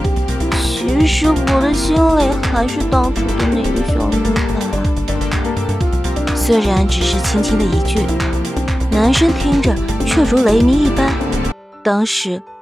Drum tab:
HH |xxxxxxxxxxxxxxxx|xxxxxxxxxxxxxxxx|xxxxxxxxxxxxxxxx|xxxxxxxxxxxxxxxx|
CP |----x-------x---|----x-------x---|----x-------x---|----x-------x---|
SD |----------------|----------------|----------------|----------------|
BD |o---o---o---o---|o---o---o---o---|o---o---o---o---|o---o---o---o---|

HH |xxxxxxxxxxxxxxxx|xxxxxxxxxxxxxxxx|
CP |----x---x---x---|----x-------x---|
SD |------------oo-o|----------------|
BD |o---o---o---oo--|o---o---o---o---|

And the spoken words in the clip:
：“其实我的心里还是当初的那个小女孩。”虽然只是轻轻的一句。男生听着却如雷鸣一般，当时